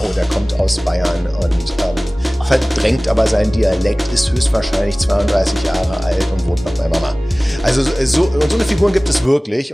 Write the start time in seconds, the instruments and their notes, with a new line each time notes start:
Already playing: sub bass A#1, analog synth pad C#4 F4 G#4 A#4
0.04 snare
0.13 open hi-hat
0.22 snare
0.31 snare, open hi-hat
0.50 open hi-hat
0.59 kick
0.68 open hi-hat
0.78 snare
0.87 open hi-hat
0.96 sub bass G#1
1.05 snare, open hi-hat
1.14 snare
1.42 kick, open hi-hat
1.51 snare
1.60 open hi-hat
1.70 sub bass F1, snare
1.79 snare, open hi-hat
1.97 snare
2.07 open hi-hat
2.15 sub bass C2
2.25 snare
2.34 open hi-hat
2.52 snare, open hi-hat
2.62 snare, open hi-hat
2.71 sub bass A#1, snare, open hi-hat
2.80 snare, open hi-hat
2.89 sub bass A#1, analog synth pad C#5, kick, open hi-hat
2.98 snare
3.08 open hi-hat
3.17 snare
3.26 snare, open hi-hat
3.44 open hi-hat
3.54 kick
3.63 open hi-hat
3.72 snare
3.81 open hi-hat
3.90 sub bass G#1
3.99 snare, open hi-hat
4.09 snare
4.18 open hi-hat
4.27 kick
4.36 kick, open hi-hat
4.46 snare
4.55 open hi-hat
4.64 sub bass F1, snare
4.73 snare, open hi-hat
4.91 open hi-hat
5.01 kick
5.10 sub bass C2, open hi-hat
5.19 snare
5.28 sub bass A#1, snare, open hi-hat
5.47 snare, open hi-hat
5.56 snare, open hi-hat
5.65 sub bass F1, snare, open hi-hat
5.74 snare, open hi-hat
5.83 sub bass A#1, analog synth pad A#4, kick, open hi-hat
5.93 snare
6.02 open hi-hat
6.11 snare
6.21 snare, open hi-hat
6.39 open hi-hat
6.48 kick
6.57 open hi-hat
6.67 snare
6.75 open hi-hat
6.85 sub bass G#1
6.94 snare, open hi-hat
7.03 snare
7.31 kick, open hi-hat
7.40 snare
7.49 open hi-hat
7.58 sub bass F1, snare
7.68 snare, open hi-hat
7.86 snare
7.96 open hi-hat
8.04 sub bass C2
8.14 snare
8.23 open hi-hat
8.41 snare, open hi-hat
8.51 snare, open hi-hat
8.60 sub bass A#1, snare, open hi-hat
8.69 snare, open hi-hat
8.78 sub bass A#1, analog synth pad C#5, kick, open hi-hat
8.87 snare
8.96 open hi-hat
9.06 snare
9.15 snare, open hi-hat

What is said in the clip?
oh, der kommt aus Bayern und ähm, verdrängt aber seinen Dialekt, ist höchstwahrscheinlich 32 Jahre alt und wohnt noch bei Mama. Also so und so eine Figuren gibt es wirklich.